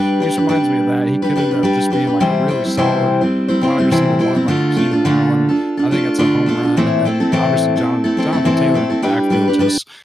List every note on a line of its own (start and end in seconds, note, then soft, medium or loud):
0.00 0.19 G3 medium
0.00 0.20 D4 medium
0.00 0.21 G4 medium
0.00 0.21 B4 medium
0.20 0.36 G3 medium
0.20 0.36 D4 medium
0.20 0.36 G4 medium
0.20 0.36 B4 medium
0.37 0.48 D4 soft
0.37 0.48 G4 soft
0.37 0.49 B4 medium
0.49 1.35 G3 medium
0.49 1.21 D4 medium
0.49 1.24 G4 medium
0.49 1.21 B4 medium
1.22 1.35 D4 soft
1.22 1.35 G4 soft
1.22 1.34 B4 medium
1.36 1.50 G3 medium
1.36 1.51 D4 medium
1.36 1.51 G4 medium
1.36 1.50 B4 medium
1.51 1.63 D4 soft
1.51 1.64 G4 medium
1.51 1.63 B4 medium
1.63 1.89 G3 medium
1.63 1.90 D4 medium
1.63 1.91 G4 medium
1.63 1.92 B4 medium
1.90 2.06 G3 soft
1.90 2.07 D4 medium
1.90 2.07 G4 medium
1.90 2.06 B4 medium
2.07 2.21 D4 soft
2.07 2.20 G4 soft
2.07 2.20 B4 soft
2.20 2.48 C3 medium
2.20 2.49 E3 medium
2.20 2.47 G3 medium
2.20 2.48 C4 medium
2.20 2.49 E4 medium
2.20 2.49 C5 loud
2.48 2.64 G3 medium
2.48 2.64 C4 medium
2.48 2.64 E4 medium
2.48 2.64 C5 medium
2.65 2.76 G3 soft
2.65 2.77 C4 soft
2.65 2.77 E4 medium
2.65 2.77 C5 medium
2.77 3.21 C3 medium
2.77 3.21 E3 medium
2.77 3.21 G3 medium
2.77 3.22 C4 medium
2.77 3.21 E4 medium
2.77 3.20 C5 medium
3.21 3.49 G3 soft
3.21 3.49 C4 soft
3.21 3.48 E4 soft
3.21 3.47 C5 soft
3.48 3.60 G3 soft
3.48 3.62 C4 soft
3.48 3.62 E4 soft
3.48 3.62 C5 medium
3.61 3.77 G3 medium
3.61 3.78 C4 medium
3.61 3.78 E4 medium
3.61 3.77 C5 medium
3.78 3.91 G3 soft
3.78 3.91 C4 medium
3.78 3.91 E4 medium
3.78 3.91 C5 medium
3.91 4.19 C3 medium
3.91 4.20 E3 medium
3.91 4.18 G3 medium
3.91 4.18 C4 medium
3.91 4.19 E4 medium
3.91 4.20 C5 medium
4.19 4.35 G3 medium
4.19 4.35 C4 medium
4.19 4.34 E4 medium
4.19 4.34 C5 medium
4.35 4.48 G3 soft
4.35 4.48 C4 soft
4.35 4.48 E4 medium
4.35 4.48 C5 medium
4.48 4.76 D3 medium
4.48 4.75 A3 medium
4.48 4.76 D4 medium
4.48 4.77 F4 medium
4.48 4.77 A4 medium
4.76 4.92 A3 medium
4.76 4.92 D4 medium
4.76 4.92 F4 medium
4.76 4.90 A4 medium
4.91 5.05 D4 soft
4.91 5.05 F4 soft
4.91 5.04 A4 medium
5.05 5.49 D3 medium
5.05 5.49 A3 medium
5.05 5.49 D4 medium
5.05 5.49 F4 medium
5.05 5.47 A4 medium
5.49 5.78 D4 soft
5.49 5.78 F4 soft
5.49 5.76 A4 soft
5.77 5.91 D4 soft
5.77 5.91 F4 soft
5.77 5.90 A4 medium
5.91 6.18 A3 medium
5.91 6.18 D4 medium
5.91 6.18 F4 medium
5.91 6.19 A4 medium
6.18 6.47 D3 medium
6.18 6.45 A3 medium
6.18 6.46 D4 medium
6.18 6.47 F4 medium
6.18 6.47 A4 medium
6.46 6.62 A3 medium
6.46 6.63 D4 medium
6.46 6.64 F4 medium
6.46 6.62 A4 medium
6.63 6.77 D4 soft
6.63 6.77 F4 medium
6.63 6.76 A4 medium
6.77 7.05 A2 medium
6.77 7.05 E3 medium
6.77 7.04 A3 medium
6.77 7.05 C4 medium
6.77 7.05 E4 medium
6.77 7.06 A4 medium
7.05 7.20 A3 medium
7.05 7.20 C4 medium
7.05 7.19 E4 medium
7.05 7.19 A4 medium
7.20 7.32 A3 soft
7.20 7.32 C4 soft
7.20 7.32 E4 soft
7.20 7.32 A4 medium
7.32 7.76 A2 medium
7.32 7.77 E3 medium
7.32 7.77 A3 medium
7.32 7.77 C4 medium
7.32 7.76 E4 medium
7.32 7.75 A4 medium
7.76 8.05 A3 soft
7.76 8.04 C4 soft
7.76 8.04 E4 soft
7.76 8.03 A4 soft
8.04 8.16 A3 soft
8.04 8.17 C4 soft
8.04 8.18 E4 medium
8.04 8.17 A4 medium
8.17 8.33 A3 medium
8.17 8.33 C4 medium
8.17 8.32 E4 medium
8.17 8.31 A4 medium
8.33 8.44 A3 soft
8.33 8.45 C4 soft
8.33 8.45 E4 medium
8.33 8.46 A4 medium
8.45 8.74 A2 medium
8.45 8.74 E3 medium
8.45 8.73 A3 medium
8.45 8.74 C4 medium
8.45 8.74 E4 medium
8.45 8.75 A4 medium
8.74 8.90 A3 medium
8.74 8.90 C4 medium
8.74 8.89 E4 medium
8.74 8.88 A4 medium
8.90 9.02 A3 soft
8.90 9.02 C4 soft
8.90 9.03 E4 soft
8.90 9.03 A4 soft
9.02 9.29 G3 medium
9.02 9.30 D4 medium
9.02 9.31 G4 medium
9.02 9.31 B4 medium
9.30 9.47 G3 medium
9.30 9.47 D4 medium
9.30 9.48 G4 medium
9.30 9.46 B4 medium
9.48 9.59 D4 soft
9.48 9.59 G4 soft
9.48 9.60 B4 soft
9.59 9.78 G3 medium
9.59 9.78 D4 medium
9.59 9.78 G4 medium
9.59 9.78 B4 medium